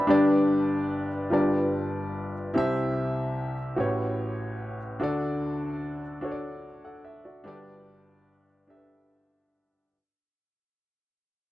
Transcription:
Already playing: D4 G4 B4 D5 E5 G5 A5 B5
0.07 G1 G2 D4 G4 B4 D5
1.30 G1 G2 F4 G4 A#4 D5
1.39 B4
2.54 C2 C3 E4 G4 C5 E5
3.76 A1 A2 F#4 G4 B4 C#5
5.00 D2 D3 D4 F#4 A4 D5
6.21 D4 F#4 A4 C#5
6.31 D5
6.85 A4 F#5
7.05 E5
7.25 F#4 D5
7.44 G1 G2 D4 G4 A4 D5
7.53 B4
8.67 D4 G4 A4 E5
8.76 B4

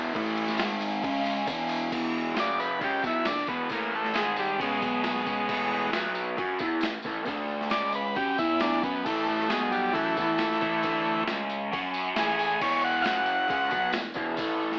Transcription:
Already playing: E2 B2 E3
0.03 tambourine
0.14 A2 E3 A3, kick, tambourine, crash
0.25 tambourine
0.38 crash
0.48 snare, tambourine
0.57 G#2 D#3 G#3, snare, tambourine, crash
0.81 tambourine, crash
0.92 tambourine
1.02 C#3 G#3 C#4, kick, tambourine, crash
1.14 tambourine
1.26 tambourine, crash
1.36 tambourine
1.46 E2 B2 E3, kick, tambourine, crash
1.59 tambourine
1.69 tambourine, crash
1.91 E2 B2 E3, kick, open hi-hat, crash, tambourine
2.16 tambourine
2.36 F#2 C#3 F#3, snare, open hi-hat, tambourine
2.40 D5
2.60 B4, tambourine
2.81 C#3 G#3 C#4 G4, kick, open hi-hat, tambourine
3.04 B2 F#3 B3 E4, kick, tambourine
3.25 E2 B2 D4, snare, open hi-hat, tambourine
3.37 snare
3.47 E2 B2 E3 B3, kick, tambourine
3.69 A2 E3 A3 A#3, kick, open hi-hat, tambourine
3.92 A3, tambourine
4.05 snare
4.14 G#2 D#3 G#3, snare, open hi-hat, tambourine
4.36 G3, tambourine
4.59 B2 C#3 G#3 C#4, kick, open hi-hat, tambourine
4.81 B2 F#3 B3, kick, tambourine
5.04 snare, open hi-hat, tambourine
5.16 snare
5.26 C#3 G#3 C#4, kick, tambourine
5.49 A2 E3 A3, kick, crash, tambourine
5.71 tambourine
5.93 B2 F#3 B3, snare, open hi-hat, tambourine
6.15 tambourine
6.37 F#3 C#4 F#4, kick, open hi-hat, tambourine
6.59 E3 B3 E4, kick, tambourine
6.81 A2 E3, snare, open hi-hat, tambourine
7.03 A2 E3 A3, kick, tambourine
7.25 D3 A3 D4, kick, open hi-hat, tambourine
7.48 tambourine
7.61 snare
7.70 C#3 G#3 C#4 D5, snare, open hi-hat, tambourine
7.92 B4, tambourine
8.15 F#3 C#4 F#4 G4, kick, open hi-hat, tambourine
8.38 E3 B3 E4, kick, tambourine
8.60 D4, snare, open hi-hat, tambourine
8.72 snare
8.82 F#3 B3 C#4 F#4, kick, tambourine
9.05 A2 E3 A3, kick, tambourine, crash
9.28 A3, tambourine
9.40 snare
9.49 B2 F#3 G#3 B3, snare, open hi-hat, tambourine
9.71 G3, tambourine
9.93 E3 F#3 A3 C#4 F#4, kick, open hi-hat, tambourine
10.16 E3 B3 E4, kick, tambourine
10.38 A2 E3, snare, open hi-hat, tambourine
10.51 snare
10.60 A2 E3 A3, kick, tambourine
10.83 D3 A3 D4, kick, open hi-hat, tambourine
11.05 tambourine
11.28 C#3 G#3 C#4, snare, open hi-hat, tambourine
11.49 tambourine
11.72 F#3 C#4 F#4, kick, open hi-hat, tambourine
11.94 tambourine
12.15 A2 E3 A3 G#4, snare, open hi-hat, tambourine
12.28 snare
12.39 tambourine
12.60 E2 B2 E3 C#5, kick, tambourine, crash
12.83 F#5, tambourine
13.02 F#2 C#3 F#3 F5 F#5, snare, open hi-hat, tambourine
13.26 tambourine
13.48 C#3 G#3 C#4, kick, open hi-hat, tambourine
13.70 B2 F#3 B3, kick, tambourine
13.92 E2 B2, snare, open hi-hat, tambourine
14.14 E2 B2 E3, kick, tambourine
14.37 A2 E3 A3, kick, open hi-hat, tambourine
14.60 tambourine
14.72 snare

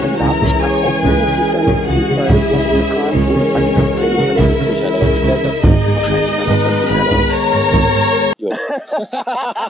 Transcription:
Already playing: E3 G#3 C#4 F#4 G#4 C#5
0.01 C#3
0.17 C#2 E4 A#4 A#5
0.22 C#3
0.42 C#3, taiko
0.61 G#4 C#5 G#5
0.85 C#3
1.04 C#2 C#3 B4, taiko
1.26 C#3
1.47 A#4
1.67 C#3, taiko
1.87 C#2 C#3 F#4 G#4 F#5
2.10 C#3
2.28 C#2 C#3 E3 G#3 C#4 E4 G#4 E5, taiko
2.52 C#3
2.71 C#2 C#3
3.12 C#2 C#3 C#4 A#4 C#5
3.35 C#3
3.55 C#2 C#3
3.76 C#3, taiko
3.95 F#4 F#5
4.18 C#3
4.38 C#2 C#3 E4 E5, taiko
4.60 C#3
4.80 E4 E5
5.01 C#3, taiko
5.23 C#2 C#3
5.43 C#3
5.63 G#1 G#2 D#3 G#3 B3 D#4 G#4 D#5, taiko
5.86 G#2
6.05 G#1 G#2
6.47 G#1 G#2 B4
6.69 G#2
6.89 G#1 G#2 B4 B5
7.11 G#2, taiko
7.30 A#4 C#5 A#5
7.53 G#2
7.73 G#1 G#2, taiko
7.95 G#2

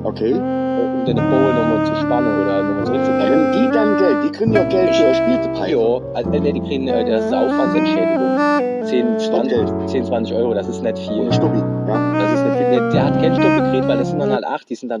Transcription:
Already playing: F2 C3 G#3 A#3 D#4 G4
0.32 C4
1.07 D2 A2
1.12 F#3 C4
1.17 D#3 D#4
2.01 D4
2.79 G2 D3 A3 A#3 F4
2.86 C4
3.71 D4
4.47 C2 C3 A#3 C#4
4.51 E4
5.34 G4
5.55 A#4
5.79 C5
6.02 C#5
6.24 F2 F3 G3 A3 E4
6.88 B3
7.10 A3
7.31 C4
7.51 D4
7.63 F3 G3 D4
7.75 D#4
7.96 E4
8.17 C4
8.37 D4
8.59 B3
8.82 A3
9.56 F#2 F#3 G#4
9.60 A3 E4
10.44 F#4
10.64 A4
10.84 C#5
11.08 D#5
11.30 B2 F#3 A3 C#4 D#4
11.94 D4
12.13 D#4
12.35 C#4
12.54 B3
12.76 A#3
12.93 C#2 C#3 F3 G3 D#4 C5
12.99 C4
13.38 D#4
13.59 C4
13.82 C#4
14.03 F3
14.20 G#3

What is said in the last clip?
Okay. Äh, Um deine Bowe nochmal zu spannen oder nochmal zurückzukommen. Kriegen die dann Geld? Die kriegen ja Geld Ich- für ihr Spiel zu pfeifen. Ja, äh, nee, die kriegen, äh, das ist Aufwandsentschädigung. 10, 20, Schnittgeld. 10, 20 Euro, das ist nicht viel. Ohne Stubbi, ja. Das ist nicht viel. Nee, der hat keinen Stoppi gekriegt, weil das sind dann halt acht, die sind dann